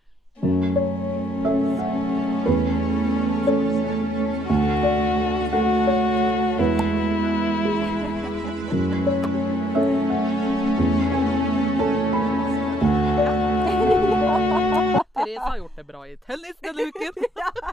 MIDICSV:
0, 0, Header, 1, 5, 480
1, 0, Start_track
1, 0, Key_signature, 3, "minor"
1, 0, Tempo, 678733
1, 298, Time_signature, 6, 3, 24, 8
1, 3171, Tempo, 705882
1, 6051, Tempo, 682594
1, 8931, Tempo, 712589
1, 10394, End_track
2, 0, Start_track
2, 0, Title_t, "Felt piano"
2, 0, Program_c, 0, 0
2, 303, Note_on_c, 0, 42, 41
2, 422, Control_c, 0, 64, 127
2, 536, Note_on_c, 0, 73, 53
2, 996, Note_off_c, 0, 73, 0
2, 1023, Note_on_c, 0, 76, 60
2, 1028, Note_on_c, 0, 61, 33
2, 1030, Note_on_c, 0, 69, 35
2, 1248, Note_off_c, 0, 76, 0
2, 1264, Note_on_c, 0, 78, 48
2, 1713, Note_off_c, 0, 78, 0
2, 1714, Note_off_c, 0, 61, 0
2, 1715, Note_off_c, 0, 69, 0
2, 1717, Note_off_c, 0, 42, 0
2, 1738, Note_on_c, 0, 71, 55
2, 1747, Note_on_c, 0, 40, 42
2, 1757, Control_c, 0, 64, 0
2, 1859, Control_c, 0, 64, 127
2, 2424, Note_off_c, 0, 71, 0
2, 2454, Note_on_c, 0, 73, 60
2, 2457, Note_on_c, 0, 61, 37
2, 2459, Note_on_c, 0, 69, 43
2, 3142, Note_off_c, 0, 73, 0
2, 3144, Note_off_c, 0, 61, 0
2, 3145, Note_off_c, 0, 40, 0
2, 3145, Note_off_c, 0, 69, 0
2, 3177, Note_on_c, 0, 38, 51
2, 3185, Control_c, 0, 64, 0
2, 3288, Control_c, 0, 64, 127
2, 3407, Note_on_c, 0, 74, 67
2, 3853, Note_off_c, 0, 74, 0
2, 3881, Note_on_c, 0, 78, 71
2, 3883, Note_on_c, 0, 66, 40
2, 3884, Note_on_c, 0, 69, 44
2, 4101, Note_off_c, 0, 78, 0
2, 4115, Note_on_c, 0, 73, 63
2, 4568, Note_off_c, 0, 73, 0
2, 4570, Note_off_c, 0, 66, 0
2, 4571, Note_off_c, 0, 69, 0
2, 4572, Note_off_c, 0, 38, 0
2, 4600, Note_on_c, 0, 40, 45
2, 4603, Note_on_c, 0, 71, 45
2, 4610, Control_c, 0, 64, 0
2, 4716, Control_c, 0, 64, 127
2, 5297, Note_off_c, 0, 71, 0
2, 5322, Note_on_c, 0, 64, 34
2, 5325, Note_on_c, 0, 68, 37
2, 6022, Note_off_c, 0, 64, 0
2, 6024, Note_off_c, 0, 40, 0
2, 6024, Note_off_c, 0, 68, 0
2, 6051, Note_on_c, 0, 42, 41
2, 6062, Control_c, 0, 64, 0
2, 6173, Control_c, 0, 64, 127
2, 6294, Note_on_c, 0, 73, 48
2, 6749, Note_off_c, 0, 73, 0
2, 6776, Note_on_c, 0, 76, 63
2, 6784, Note_on_c, 0, 61, 33
2, 6787, Note_on_c, 0, 69, 37
2, 6999, Note_off_c, 0, 76, 0
2, 7022, Note_on_c, 0, 78, 47
2, 7467, Note_off_c, 0, 42, 0
2, 7469, Note_off_c, 0, 78, 0
2, 7470, Note_off_c, 0, 61, 0
2, 7472, Note_off_c, 0, 69, 0
2, 7500, Note_on_c, 0, 40, 46
2, 7508, Control_c, 0, 64, 0
2, 7625, Control_c, 0, 64, 127
2, 7740, Note_on_c, 0, 80, 59
2, 8182, Note_off_c, 0, 80, 0
2, 8212, Note_on_c, 0, 81, 69
2, 8214, Note_on_c, 0, 61, 41
2, 8217, Note_on_c, 0, 69, 43
2, 8430, Note_off_c, 0, 81, 0
2, 8448, Note_on_c, 0, 83, 64
2, 8902, Note_off_c, 0, 83, 0
2, 8903, Note_off_c, 0, 40, 0
2, 8904, Note_off_c, 0, 61, 0
2, 8905, Note_off_c, 0, 69, 0
2, 8929, Note_on_c, 0, 38, 58
2, 8942, Control_c, 0, 64, 0
2, 9061, Control_c, 0, 64, 127
2, 9175, Note_on_c, 0, 74, 70
2, 9618, Note_off_c, 0, 74, 0
2, 9641, Note_on_c, 0, 78, 76
2, 9647, Note_on_c, 0, 66, 43
2, 9651, Note_on_c, 0, 69, 45
2, 9864, Note_off_c, 0, 78, 0
2, 9871, Note_on_c, 0, 74, 62
2, 10336, Note_off_c, 0, 74, 0
2, 10341, Note_off_c, 0, 38, 0
2, 10344, Note_off_c, 0, 66, 0
2, 10346, Note_off_c, 0, 69, 0
2, 10363, Note_on_c, 0, 73, 47
2, 10370, Note_on_c, 0, 42, 39
2, 10382, Control_c, 0, 64, 0
2, 10394, Note_off_c, 0, 42, 0
2, 10394, Note_off_c, 0, 73, 0
2, 10394, End_track
3, 0, Start_track
3, 0, Title_t, "Violin"
3, 0, Program_c, 1, 40
3, 290, Note_on_c, 1, 61, 44
3, 3139, Note_off_c, 1, 61, 0
3, 3171, Note_on_c, 1, 66, 51
3, 3853, Note_off_c, 1, 66, 0
3, 3891, Note_on_c, 1, 66, 54
3, 4607, Note_on_c, 1, 64, 48
3, 4617, Note_off_c, 1, 66, 0
3, 5917, Note_off_c, 1, 64, 0
3, 6053, Note_on_c, 1, 61, 42
3, 8927, Note_on_c, 1, 66, 57
3, 8938, Note_off_c, 1, 61, 0
3, 10394, Note_off_c, 1, 66, 0
3, 10394, End_track
4, 0, Start_track
4, 0, Title_t, "Ambient pad"
4, 0, Program_c, 2, 92
4, 302, Note_on_c, 2, 57, 52
4, 304, Note_on_c, 2, 69, 55
4, 306, Note_on_c, 2, 61, 53
4, 3147, Note_off_c, 2, 61, 0
4, 3168, Note_on_c, 2, 66, 55
4, 4571, Note_off_c, 2, 57, 0
4, 4572, Note_off_c, 2, 69, 0
4, 4593, Note_on_c, 2, 56, 54
4, 4593, Note_on_c, 2, 71, 55
4, 4594, Note_off_c, 2, 66, 0
4, 4598, Note_on_c, 2, 64, 55
4, 6048, Note_off_c, 2, 56, 0
4, 6048, Note_off_c, 2, 71, 0
4, 6049, Note_on_c, 2, 57, 55
4, 6050, Note_on_c, 2, 61, 54
4, 6051, Note_off_c, 2, 64, 0
4, 6051, Note_on_c, 2, 69, 54
4, 8919, Note_on_c, 2, 66, 60
4, 8929, Note_off_c, 2, 61, 0
4, 10356, Note_off_c, 2, 57, 0
4, 10368, Note_off_c, 2, 69, 0
4, 10394, Note_off_c, 2, 66, 0
4, 10394, End_track
5, 0, Start_track
5, 0, Title_t, "Cello"
5, 0, Program_c, 3, 42
5, 297, Note_on_c, 3, 57, 46
5, 3143, Note_off_c, 3, 57, 0
5, 3166, Note_on_c, 3, 57, 52
5, 3850, Note_off_c, 3, 57, 0
5, 3882, Note_on_c, 3, 57, 50
5, 4598, Note_on_c, 3, 56, 44
5, 4608, Note_off_c, 3, 57, 0
5, 5912, Note_off_c, 3, 56, 0
5, 6045, Note_on_c, 3, 57, 37
5, 8898, Note_off_c, 3, 57, 0
5, 8935, Note_on_c, 3, 57, 51
5, 10394, Note_off_c, 3, 57, 0
5, 10394, End_track
0, 0, End_of_file